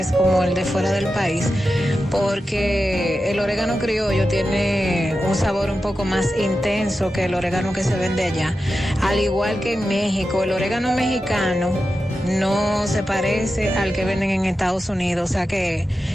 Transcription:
Already playing: upright bass D#2, steel-string acoustic guitar D5
0.13 steel-string acoustic guitar C#5
0.23 upright bass F2, steel-string acoustic guitar C3 F3 C4 D4 G4
0.28 steel-string acoustic guitar C5
0.51 steel-string acoustic guitar D5
0.61 upright bass G2, steel-string acoustic guitar C3 F3 C4 D4 G4
0.66 steel-string acoustic guitar C5
0.80 steel-string acoustic guitar A#4
0.93 steel-string acoustic guitar D5
1.00 upright bass C3, steel-string acoustic guitar C3 G3 A#3 D#4 G4
1.05 steel-string acoustic guitar D#5
1.38 upright bass G#2, steel-string acoustic guitar C3 G3 A#3 D#4 G4
1.65 steel-string acoustic guitar A#4
1.76 upright bass G2, steel-string acoustic guitar C3 G3 A#3 D#4 G4
2.01 muted upright bass stroke
2.15 upright bass A#2, steel-string acoustic guitar C3 G3 A#3 D#4 G4
2.54 upright bass C2, steel-string acoustic guitar C3 G3 A#3 D#4 G4 D#5
2.92 upright bass D2, steel-string acoustic guitar C3 G3 A#3 D#4 G4
2.97 steel-string acoustic guitar C5
3.30 upright bass C2, steel-string acoustic guitar C3 G3 A#3 D#4 G4 D5
3.58 steel-string acoustic guitar D#5
3.68 upright bass A#1, steel-string acoustic guitar C3 G3 A#3 D#4 G4 D5
4.07 upright bass G#1, steel-string acoustic guitar D#3 G3 C4 D#4 G#4 C5
4.35 steel-string acoustic guitar A#4
4.45 steel-string acoustic guitar D#3 G3 C4 D#4 G#4
4.72 steel-string acoustic guitar G#4
4.83 upright bass D#2, steel-string acoustic guitar D#3 G3 C4 D#4 G4 G#4
5.11 steel-string acoustic guitar A#4
5.21 steel-string acoustic guitar D#3 G3 C4 D#4 G#4 C5
5.48 steel-string acoustic guitar D5
5.59 upright bass F1, steel-string acoustic guitar F3 C4 D#4 G#4
5.64 steel-string acoustic guitar D#5
5.88 steel-string acoustic guitar G#4
5.99 steel-string acoustic guitar F3 C4 D#4 G#4
6.13 steel-string acoustic guitar A#4
6.36 upright bass C2, steel-string acoustic guitar F3 C4 D#4 G#4 C5
6.62 steel-string acoustic guitar D5
6.76 steel-string acoustic guitar F3 C4 D#4 G#4 D#5
7.03 steel-string acoustic guitar D5
7.13 upright bass G1, steel-string acoustic guitar D3 F3 B3 D4 G4
7.37 violin F4
7.52 steel-string acoustic guitar D3 F3 B3 D4 G4, violin G4
7.89 upright bass D2, steel-string acoustic guitar D3 F3 B3 D4 G4, violin B4
8.29 steel-string acoustic guitar D3 F3 B3 D4 G4, violin G4
8.65 upright bass C2, steel-string acoustic guitar C3 G3 A#3 D#4 G4
8.70 steel-string acoustic guitar D#5
9.05 steel-string acoustic guitar C3 G3 A#3 D#4 G4 C5
9.42 upright bass G1, steel-string acoustic guitar C3 G3 A#3 D#4 G4
9.47 steel-string acoustic guitar D5
9.72 steel-string acoustic guitar D#5
9.81 steel-string acoustic guitar C3 G3 A#3 D#4 G4
9.85 steel-string acoustic guitar D5
10.18 upright bass D2, steel-string acoustic guitar D3 A3 C4 F#4 A4
10.23 steel-string acoustic guitar C5
10.48 steel-string acoustic guitar D5
10.58 steel-string acoustic guitar D3 A3 C4 F#4 A4
10.85 steel-string acoustic guitar F#5
10.94 upright bass A1, steel-string acoustic guitar D3 A3 C4 F#4 A4
10.99 steel-string acoustic guitar E5
11.23 steel-string acoustic guitar D5
11.36 steel-string acoustic guitar D3 A3 C4 F#4 A4 C5
11.71 upright bass G1, steel-string acoustic guitar C3 F3 C4 D4 G4
11.75 steel-string acoustic guitar D5
12.00 steel-string acoustic guitar D5
12.09 steel-string acoustic guitar C3 F3 C4 D4 G4
12.14 steel-string acoustic guitar C5
12.48 upright bass D2, steel-string acoustic guitar C3 F3 C4 D4 G4 D5
12.76 steel-string acoustic guitar D#5
12.87 steel-string acoustic guitar C3 F3 C4 D4 G4
12.91 steel-string acoustic guitar D5
13.14 steel-string acoustic guitar C5
13.23 upright bass C2, steel-string acoustic guitar C3 G3 A#3 D#4 G4
13.28 steel-string acoustic guitar A#4
13.62 steel-string acoustic guitar C3 G3 A#3 D#4 G4, violin D5
13.87 violin C5
13.99 upright bass G1, steel-string acoustic guitar C3 G3 A#3 D#4 G4, violin A#4

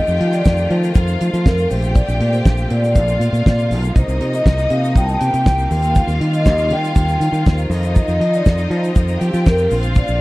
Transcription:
Already playing: string section D#3 F3 A3 C4 F4 G4 G5, vibraphone D#5
0.07 fingered electric bass F2, shaker
0.20 fingered electric bass F3, closed hi-hat
0.33 vibraphone D5, closed hi-hat, shaker
0.45 fingered electric bass F2, kick, snare, shaker
0.57 closed hi-hat, shaker
0.70 fingered electric bass F3, vibraphone C5, closed hi-hat
0.84 closed hi-hat, shaker
0.95 fingered electric bass F2, string section F4 F5, kick, closed hi-hat, shaker
1.08 shaker
1.21 fingered electric bass F3, closed hi-hat, shaker
1.33 fingered electric bass F3, closed hi-hat, shaker
1.46 fingered electric bass F2, vibraphone A#4, kick, snare, shaker
1.58 closed hi-hat, shaker
1.71 fingered electric bass A#1, string section C3 A#3 C4 G4 G5, vibraphone C5, open hi-hat, shaker
1.82 closed hi-hat, shaker
1.95 vibraphone D5, kick, closed hi-hat, shaker
2.08 fingered electric bass A#1, shaker
2.20 fingered electric bass A#2, closed hi-hat
2.33 vibraphone C5, closed hi-hat, shaker
2.45 fingered electric bass A#1, kick, snare, shaker
2.58 shaker
2.70 fingered electric bass A#2, vibraphone D5, closed hi-hat
2.84 closed hi-hat, shaker
2.95 fingered electric bass A#1, string section F4 F5, kick, closed hi-hat, shaker
3.08 closed hi-hat, shaker
3.20 fingered electric bass A#2, closed hi-hat, shaker
3.33 fingered electric bass A#2, closed hi-hat, shaker
3.46 fingered electric bass A#2, kick, snare, shaker
3.59 closed hi-hat, shaker
3.71 fingered electric bass B1, snare, open hi-hat, shaker
3.83 closed hi-hat, shaker
3.95 fingered electric bass C2, string section F3 C4 D#4 D#5, vibraphone C5, kick, closed hi-hat, shaker
4.08 fingered electric bass C2, closed hi-hat, shaker
4.20 fingered electric bass C3, closed hi-hat
4.33 vibraphone D#5, closed hi-hat, shaker
4.46 fingered electric bass C2, kick, snare, shaker
4.58 shaker
4.70 fingered electric bass C3, vibraphone F5, closed hi-hat
4.84 closed hi-hat, shaker
4.95 fingered electric bass C2, vibraphone G5, kick, closed hi-hat, shaker
5.05 vibraphone A5, shaker
5.12 vibraphone G5
5.21 fingered electric bass C3, string section G4 G5, closed hi-hat, shaker
5.34 fingered electric bass C3, closed hi-hat, shaker
5.46 fingered electric bass C2, vibraphone G5, kick, snare, shaker
5.58 shaker
5.71 fingered electric bass D#2, string section D#3 G3 F4 F5, snare, open hi-hat, shaker
5.82 closed hi-hat, shaker
5.95 vibraphone F5, kick, closed hi-hat, shaker
6.07 fingered electric bass D#2, closed hi-hat, shaker
6.20 fingered electric bass D#3, closed hi-hat
6.33 vibraphone D#5, closed hi-hat, shaker
6.46 fingered electric bass D#2, kick, snare, shaker
6.58 shaker
6.70 fingered electric bass D#3, vibraphone G5, closed hi-hat
6.84 closed hi-hat, shaker
6.96 fingered electric bass D#2, kick, closed hi-hat, shaker
7.08 closed hi-hat, shaker
7.20 fingered electric bass D#3, closed hi-hat, shaker
7.32 fingered electric bass D#3, closed hi-hat, shaker
7.46 fingered electric bass D#2, vibraphone C5, kick, snare, shaker
7.58 closed hi-hat, shaker
7.70 fingered electric bass F2, string section F3 C4 D#4 D#5, snare, open hi-hat, shaker
7.83 closed hi-hat, shaker
7.96 vibraphone D#5, kick, closed hi-hat, shaker
8.08 fingered electric bass F2, closed hi-hat, shaker
8.20 fingered electric bass F3, closed hi-hat
8.34 vibraphone D5, closed hi-hat, shaker
8.46 fingered electric bass F2, kick, snare, shaker
8.58 closed hi-hat, shaker
8.70 fingered electric bass F3, vibraphone C5, closed hi-hat
8.84 closed hi-hat, shaker
8.96 fingered electric bass F2, kick, closed hi-hat, shaker
9.08 shaker
9.20 fingered electric bass F3, string section G4 G5, closed hi-hat, shaker
9.34 fingered electric bass F3, closed hi-hat, shaker
9.46 fingered electric bass F2, vibraphone A#4, kick, snare, shaker
9.58 closed hi-hat, shaker
9.71 fingered electric bass A#1, string section D3 A#3 F4 F5, open hi-hat, shaker
9.83 closed hi-hat, shaker
9.95 vibraphone D5, kick, closed hi-hat, shaker
10.08 fingered electric bass A#1, shaker

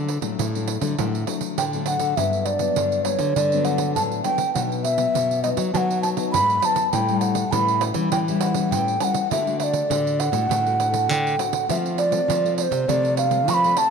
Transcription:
Already playing: nylon-string guitar D3
0.08 pandeiro
0.21 nylon-string guitar A2 F#3 A3 D4, pandeiro
0.39 nylon-string guitar A2, pandeiro
0.55 nylon-string guitar F#3 A3 D4, pandeiro
0.68 pandeiro
0.81 nylon-string guitar D3 F#3 A3 D4, pandeiro
0.98 nylon-string guitar A2 D3 F#3 A3 D4, pandeiro
1.15 pandeiro
1.27 nylon-string guitar F#3 A3 D4, pandeiro
1.41 pandeiro
1.58 nylon-string guitar A2 D3, flute G5, pandeiro
1.73 nylon-string guitar F#3 A3 D4, pandeiro
1.86 flute F#5, pandeiro
1.99 nylon-string guitar D3, pandeiro
2.17 nylon-string guitar G2 F#3 B3 D4, flute E5, pandeiro
2.33 pandeiro
2.46 flute D5, pandeiro
2.59 nylon-string guitar F#3 B3 D4, pandeiro
2.76 nylon-string guitar G2 D3, pandeiro
2.92 pandeiro
3.05 nylon-string guitar F#3 B3 D4, flute C#5, pandeiro
3.19 nylon-string guitar D3, pandeiro
3.36 nylon-string guitar G2 D3, flute D5, pandeiro
3.52 nylon-string guitar F#3 B3 D4, pandeiro
3.65 flute F#5, pandeiro
3.78 pandeiro
3.95 nylon-string guitar A2 D3 F#3 B3 D4, flute A5, pandeiro
4.12 pandeiro
4.24 nylon-string guitar F#3 B3 D4, flute G5, pandeiro
4.38 pandeiro
4.54 nylon-string guitar B2 F#3 B3 D#4, flute F#5, pandeiro
4.72 pandeiro
4.84 flute E5, pandeiro
4.97 nylon-string guitar F#3 B3, pandeiro
5.15 nylon-string guitar F#2 B2, pandeiro
5.31 pandeiro
5.43 nylon-string guitar F#3 B3 D#4, flute D#5, pandeiro
5.57 nylon-string guitar F#3, pandeiro
5.74 nylon-string guitar B2 F#3 B3 D#4, flute F#5 A5, pandeiro
5.90 pandeiro
6.02 flute A5, pandeiro
6.16 nylon-string guitar F#3 B3 D#4, pandeiro
6.32 nylon-string guitar F#2 G#2, flute B5, pandeiro
6.50 pandeiro
6.60 nylon-string guitar F#3 B3 D#4, flute B5, pandeiro
6.65 flute A5
6.76 pandeiro
6.92 nylon-string guitar A2 G3 C#4 E4, flute G5, pandeiro
7.09 nylon-string guitar G3 C#4 E4, pandeiro
7.20 flute F#5, pandeiro
7.35 pandeiro
7.51 nylon-string guitar A2 E3 G3 C#4 E4, flute B5, pandeiro
7.68 pandeiro
7.81 pandeiro
7.94 nylon-string guitar E3 G3 C#4 E4, pandeiro
8.12 nylon-string guitar A2 E3, flute G5, pandeiro
8.28 nylon-string guitar G3 C#4 E4, pandeiro
8.41 flute F#5, pandeiro
8.54 nylon-string guitar G3 C#4 E4, pandeiro
8.71 nylon-string guitar A2 E3, flute G5, pandeiro
8.88 pandeiro
9.00 nylon-string guitar G3 C#4 E4, flute F#5 A5, pandeiro
9.14 pandeiro
9.31 nylon-string guitar D3 A3 D4 F#4, flute E5, pandeiro
9.47 nylon-string guitar A3 D4 F#4, pandeiro
9.60 flute D5 E5, pandeiro
9.73 pandeiro
9.90 nylon-string guitar A2 D3 A3 D4 F#4, pandeiro
10.07 pandeiro
10.20 flute F#5, pandeiro
10.32 nylon-string guitar A2 A3 D4 F#4, pandeiro
10.49 nylon-string guitar A2 D3, pandeiro
10.66 nylon-string guitar A3 D4 F#4, pandeiro
10.80 pandeiro
10.92 nylon-string guitar A3 D4 F#4, pandeiro
11.09 nylon-string guitar A2 D3, flute G5, pandeiro
11.27 pandeiro
11.38 nylon-string guitar A3 D4 F#4, flute F#5, pandeiro
11.53 pandeiro
11.69 nylon-string guitar F3 A3 C4 F4, flute E5, pandeiro
11.86 pandeiro
11.98 flute D5, pandeiro
12.11 nylon-string guitar A3 C4 F4, pandeiro
12.28 nylon-string guitar C3 F3, pandeiro
12.44 nylon-string guitar A3 C4 F4, pandeiro
12.58 flute D5, pandeiro
12.62 flute C5
12.71 nylon-string guitar C3, pandeiro
12.87 nylon-string guitar C3 F3 A3 C4 F4, flute D5, pandeiro
13.05 pandeiro
13.17 flute F5, pandeiro
13.30 nylon-string guitar A3 C4 F4, pandeiro
13.48 nylon-string guitar C3 F3, flute C#6, pandeiro
13.54 flute B5
13.64 nylon-string guitar A3 C4 F4, pandeiro
13.77 flute A5, pandeiro

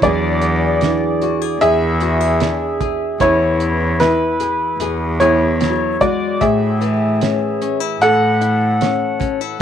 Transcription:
0.02 cello E2, nylon-string guitar E3 B3 D4 G#4, felt piano F#3, upright piano G#4 D5, kick, closed hi-hat
0.42 nylon-string guitar B3, closed hi-hat
0.81 felt piano E3, nylon-string guitar D4, snare, closed hi-hat
1.22 nylon-string guitar F#4, closed hi-hat
1.42 nylon-string guitar G#4
1.61 cello E2, nylon-string guitar G#4, upright piano G#4 E5, closed hi-hat
2.00 nylon-string guitar F#4, closed hi-hat
2.21 nylon-string guitar G#4
2.40 nylon-string guitar D4, snare, closed hi-hat
2.81 nylon-string guitar G#4, kick, closed hi-hat
3.20 cello E2, nylon-string guitar E3 C#4 E4 G#4, upright piano E4 C#5, kick, closed hi-hat
3.60 closed hi-hat
4.00 nylon-string guitar E4, upright piano E4 B4, snare, closed hi-hat
4.40 nylon-string guitar G#4, closed hi-hat
4.78 cello E2, nylon-string guitar G#4, closed hi-hat
5.20 felt piano B3, upright piano E4 C#5, nylon-string guitar G#4, closed hi-hat
5.46 felt piano E4
5.60 nylon-string guitar F#3, snare, closed hi-hat
5.70 felt piano F#4
6.01 nylon-string guitar G#3, upright piano F#4 D5, kick, closed hi-hat
6.41 nylon-string guitar A2, cello A2, upright piano G#4 E5, kick, closed hi-hat
6.81 nylon-string guitar E3, closed hi-hat
7.21 nylon-string guitar C#4, snare, closed hi-hat
7.61 nylon-string guitar C#4, closed hi-hat
7.80 nylon-string guitar E4
8.00 cello A2, upright piano A4 F#5, closed hi-hat
8.41 nylon-string guitar E4, closed hi-hat
8.81 nylon-string guitar C#4, snare, closed hi-hat
9.20 nylon-string guitar C#4, kick, closed hi-hat
9.41 nylon-string guitar E4

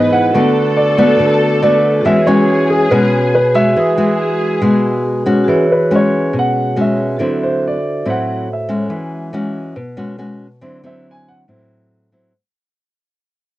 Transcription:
Already playing: nylon-string guitar G#2 E3 B3 D#4, vibraphone G#4 B4 D#5, violin section B4, grand piano D#5
0.10 vibraphone E4 G#4 B4 D#5, grand piano F#5
0.30 vibraphone F#4 A4, violin section A4
0.34 nylon-string guitar D3 A3 B3 F#4, vibraphone D5 C#6
0.77 grand piano D5
0.97 nylon-string guitar A3 B3 F#4, grand piano D5
1.19 nylon-string guitar D3
1.62 nylon-string guitar A3 B3 F#4, grand piano D5
2.01 nylon-string guitar E3, vibraphone F#4 G#4
2.05 nylon-string guitar G#3 C#4 F#4, violin section G#4, vibraphone B4 C#5, grand piano E5
2.27 nylon-string guitar G#3 C#4 F#4, grand piano C#5
2.70 grand piano G#4
2.91 nylon-string guitar B2 G#3 C#4 F#4, grand piano B4
3.34 grand piano B4
3.54 nylon-string guitar G#3 F#4, grand piano E5
3.73 nylon-string guitar E3, vibraphone F#4 G#4 B4, violin section G#4
3.79 vibraphone D#6
3.97 nylon-string guitar G#3 F#4
4.62 nylon-string guitar B2 G#3 F#4
5.26 nylon-string guitar G#3 C#4 F#4
5.44 nylon-string guitar E3, vibraphone F#4 G#4 B4
5.50 vibraphone C#5
5.72 grand piano B4
5.91 nylon-string guitar G#3 C#4 F#4
5.96 grand piano C#5
6.33 nylon-string guitar B2
6.39 grand piano F#5
6.76 nylon-string guitar G#3 C#4 F#4
6.81 grand piano E5
6.96 vibraphone F#4 G#4 B4 C#5
7.16 nylon-string guitar D3 F#3 C4, vibraphone F#4 A4 C5
7.21 nylon-string guitar E4, vibraphone E5
7.43 grand piano C5
7.67 grand piano D5
8.05 nylon-string guitar A2 F#3 C4 E4
8.10 grand piano F#5
8.53 grand piano E5
8.69 nylon-string guitar G#3 C#4 F#4
8.90 nylon-string guitar E3
9.33 nylon-string guitar G#3 C#4 F#4
9.76 nylon-string guitar B2
9.97 nylon-string guitar G#3 C#4 F#4
10.18 nylon-string guitar G#3 C#4 F#4
10.61 nylon-string guitar D3 F#3 C4 E4
10.84 nylon-string guitar F#3 C4 E4, grand piano E5
11.11 grand piano G#5
11.28 grand piano F#5
11.48 nylon-string guitar A2 F#3 C4 E4
12.12 nylon-string guitar F#3 C4 E4

